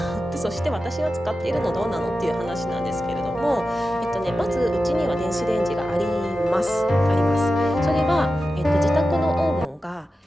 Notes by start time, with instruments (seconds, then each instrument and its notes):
Already playing: harp F1 F2 D5, bassoon F3
0.08 harp A#4
0.32 harp D5
0.57 harp F2
0.81 harp C5
1.06 harp A4
1.30 harp C5
1.51 harp A#1, bassoon A#3
1.77 harp D5
2.01 harp A#4
2.24 harp D5
2.46 bassoon C4, harp A#4
2.69 harp D5
2.93 harp A#4
3.15 harp D5
3.35 bassoon A#3, harp A#4
3.59 harp D5
3.81 harp A#4
4.04 harp D5
4.25 harp A#1, bassoon F3
4.49 harp C5
4.72 harp A4
4.94 harp C5
5.17 harp A4
5.39 harp C5
5.60 harp A4
5.81 harp C5
6.03 harp A4
6.24 harp C5
6.46 harp A4
6.66 bassoon A3, harp C5
6.88 harp G1 G2, bassoon A#3
7.10 harp D5
7.34 harp A#4
7.56 harp D5
7.74 harp D#2, bassoon C4
7.98 harp D#5
8.20 harp A#4
8.41 harp D#5
8.65 harp F2, bassoon D4
8.89 harp D#5
9.12 bassoon C4, harp A4
9.36 harp D#5
9.61 harp A#1, bassoon A#3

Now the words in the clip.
でそして私は使っているのどうなのっていう話なんですけれども、えっとね、まずうちには電子レンジがあります。あります。それは、えっと、自宅のオーブンが